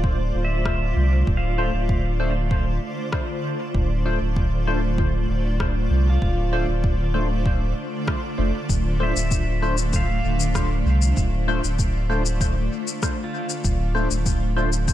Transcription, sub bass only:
0.00 0.32 D1 medium
0.35 0.94 D1 medium
0.96 1.24 C2 medium
1.27 1.71 D1 medium
1.73 2.79 D1 medium
3.75 4.18 D1 loud
4.21 5.26 D1 medium
5.29 5.88 D1 medium
5.91 6.18 C2 medium
6.22 6.66 D1 medium
6.68 7.74 D1 medium
8.39 8.53 F1 medium
8.69 9.13 D1 medium
9.16 10.21 D1 medium
10.25 10.83 D1 medium
10.86 11.13 C2 medium
11.17 11.61 D1 medium
11.64 12.69 D1 medium
13.65 14.08 D1 loud
14.11 14.94 D1 medium

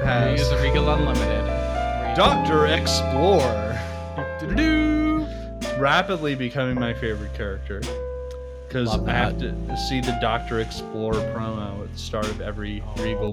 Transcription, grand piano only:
0.10 0.43 D5 medium
0.38 0.75 B4 medium
0.66 0.89 A4 medium
0.73 2.23 F3 medium
0.73 2.25 A3 soft
0.81 2.27 B3 medium
0.81 2.28 D4 medium
0.95 1.13 C5 medium
1.21 1.54 D5 medium
1.48 1.86 E5 medium
1.75 2.00 F5 medium
2.05 2.24 G5 medium
2.25 4.44 G3 medium
2.25 4.50 G#3 medium
2.25 4.51 C4 medium
2.29 4.52 D4 medium
2.29 2.65 G#5 loud
2.60 2.99 C5 medium
2.87 3.12 E5 loud
3.16 4.26 G#5 medium
4.18 4.50 C5 medium
4.45 8.91 G3 soft
4.45 8.93 A3 soft
4.53 8.94 C4 soft
4.53 8.96 E4 soft
4.53 5.60 E5 medium
5.65 6.77 D5 medium
6.77 7.88 C5 medium
7.87 8.73 B4 medium
8.91 13.28 F3 soft
8.91 13.28 G3 soft
8.91 13.28 C#4 soft
8.95 13.28 E3 soft
9.69 10.05 G5 medium
10.07 11.18 F5 medium
10.74 13.28 A3 soft
10.74 13.28 G4 soft
11.17 12.21 C#5 medium
12.99 13.28 B4 medium

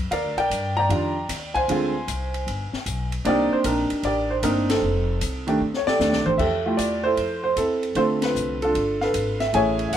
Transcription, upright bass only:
0.00 0.10 F#2 medium
0.11 0.24 D#2 medium
0.24 0.36 D2 medium
0.37 0.49 A#1 medium
0.50 0.88 G2 medium
0.89 1.28 F2 medium
1.29 1.67 D#2 medium
1.68 2.06 D2 medium
2.07 2.46 C2 medium
2.47 2.71 G1 medium
2.72 muted upright bass stroke soft
2.86 3.24 B1 medium
3.25 3.49 C2 loud
3.52 muted upright bass stroke soft
3.64 3.89 A#1 medium
3.91 muted upright bass stroke soft
4.03 4.41 A1 medium
4.43 4.81 G1 medium
4.82 5.20 F1 medium
5.21 5.59 C2 medium
5.60 5.85 D2 medium
5.87 muted upright bass stroke soft
5.99 6.12 D#2 medium
6.12 6.24 C2 medium
6.25 6.37 A1 medium
6.39 6.77 F2 medium
6.78 7.16 E2 medium
7.17 7.55 F2 medium
7.57 7.95 E2 medium
7.95 8.34 D2 medium
8.35 8.73 C2 medium
8.75 9.12 G1 medium
9.14 9.52 G#1 medium
9.53 9.91 A1 medium
9.92 9.97 B1 medium

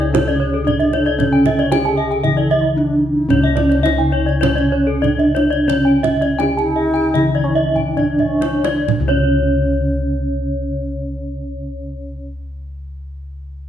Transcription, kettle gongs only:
0.00 2.23 C#2 medium
0.00 0.62 C#4 medium
0.66 0.74 D4 soft
1.19 2.73 C#4 medium
1.71 1.79 D4 soft
2.24 3.80 C#3 medium
2.77 2.85 D4 medium
3.29 4.98 C#4 medium
3.34 7.13 C#2 loud
3.84 3.92 D4 soft
5.03 5.11 D4 medium
5.68 7.94 C#4 medium
6.39 6.47 D4 soft
7.14 9.81 C#3 medium
7.97 8.05 D4 soft
9.00 12.16 C#2 medium

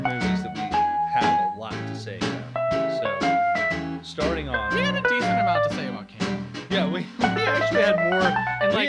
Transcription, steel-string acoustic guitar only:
0.20 0.33 B2 medium
0.20 0.33 F#3 medium
0.20 0.33 A3 medium
0.20 0.33 D#4 medium
0.20 0.33 F#4 medium
0.71 0.94 E3 soft
0.71 0.94 B3 medium
0.71 0.94 D4 medium
0.71 0.94 G#4 medium
1.21 1.33 E3 medium
1.21 1.33 B3 medium
1.21 1.33 D4 medium
1.21 1.33 G#4 medium
1.70 1.94 C#3 medium
1.70 1.94 E3 medium
1.70 1.94 A3 medium
1.70 1.94 C#4 medium
1.70 1.94 G4 medium
2.21 2.33 C#3 medium
2.21 2.33 E3 medium
2.21 2.33 A3 medium
2.21 2.33 C#4 medium
2.21 2.33 G4 medium
2.71 2.94 C#3 medium
2.71 2.94 E3 medium
2.71 2.94 A3 medium
2.71 2.94 C#4 medium
2.71 2.94 G4 medium
3.20 3.33 C#3 medium
3.20 3.33 E3 medium
3.20 3.33 A3 medium
3.20 3.33 C#4 medium
3.20 3.34 G4 medium
3.70 3.93 C#3 medium
3.70 3.93 E3 medium
3.70 3.94 A3 medium
3.70 3.94 C#4 medium
3.70 3.94 G4 medium
4.21 4.33 C#3 medium
4.21 4.33 E3 medium
4.21 4.33 A3 medium
4.21 4.33 C#4 medium
4.21 4.34 G4 medium
4.71 4.94 B2 medium
4.71 4.94 F#3 soft
4.71 4.94 A3 medium
4.71 4.94 D4 medium
4.71 4.94 F#4 medium
5.19 5.32 B2 medium
5.19 5.32 F#3 medium
5.19 5.32 A3 medium
5.19 5.32 D4 medium
5.19 5.33 F#4 medium
5.71 5.93 D3 medium
5.71 5.93 G3 medium
5.71 5.94 B3 medium
5.71 5.94 D4 medium
5.71 5.94 G4 medium
6.20 6.32 D3 medium
6.20 6.32 G3 medium
6.20 6.33 B3 medium
6.20 6.33 D4 medium
6.20 6.33 G4 medium
6.71 6.94 C3 medium
6.71 6.94 F#3 medium
6.71 6.94 A3 medium
6.71 6.94 D4 medium
6.71 6.94 F#4 medium
7.20 7.32 C3 medium
7.20 7.32 F#3 medium
7.20 7.33 A3 medium
7.20 7.33 D4 medium
7.20 7.33 F#4 medium
7.71 7.93 G3 medium
7.71 7.94 A3 medium
7.71 7.94 D4 medium
7.71 7.94 A4 medium
8.19 8.32 G3 medium
8.19 8.32 A3 medium
8.19 8.32 D4 medium
8.19 8.32 A4 medium
8.70 8.77 C#3 medium
8.70 8.77 E3 medium
8.70 8.77 A3 medium
8.70 8.77 C#4 medium
8.70 8.77 A4 medium

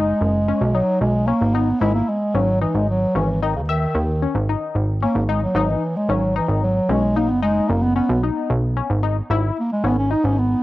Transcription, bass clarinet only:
0.00 0.76 G#3 medium
0.75 1.00 F#3 medium
1.01 1.28 G#3 medium
1.27 1.56 A#3 medium
1.54 1.82 B3 medium
1.81 1.94 G#3 loud
1.94 2.10 A#3 medium
2.08 2.36 G#3 medium
2.35 2.61 F#3 medium
2.62 2.77 E3 medium
2.76 2.89 G#3 medium
2.89 3.14 F#3 medium
3.16 3.41 E3 medium
3.42 3.55 D#3 medium
3.56 3.62 C#3 medium
3.69 4.45 D#3 medium
5.03 5.24 A#3 medium
5.26 5.42 G#3 medium
5.26 5.31 A#3 medium
5.43 5.71 F#3 medium
5.70 5.98 E3 medium
5.96 6.10 G#3 medium
6.10 6.35 F#3 medium
6.37 6.50 E3 medium
6.49 6.63 D#3 medium
6.63 6.91 F#3 medium
6.90 7.19 G#3 medium
7.17 7.31 A#3 medium
7.29 7.42 B3 medium
7.43 7.70 G#3 loud
7.68 7.84 A#3 medium
7.83 7.95 B3 loud
7.96 8.21 B3 medium
9.59 9.71 A#3 medium
9.72 9.84 G#3 medium
9.85 9.97 B3 medium
9.98 10.10 C#4 medium
10.12 10.26 D#4 medium
10.25 10.40 C#4 medium
10.38 10.63 B3 medium

